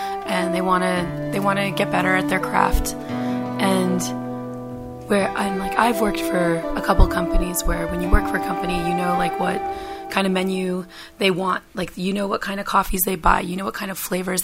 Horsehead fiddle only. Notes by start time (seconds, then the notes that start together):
Already playing: G4
0.25 E4
0.97 D4
1.70 D4
2.42 B3
3.11 B3
5.21 G4
5.91 E4
6.63 D4
6.98 E4
7.33 D4
8.05 G4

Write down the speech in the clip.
and they want to, they want to get better at their craft. And where I'm like, I've worked for a couple companies where when you work for a company, you know, like what kind of menu they want. Like, you know what kind of coffees they buy, you know what kind of flavors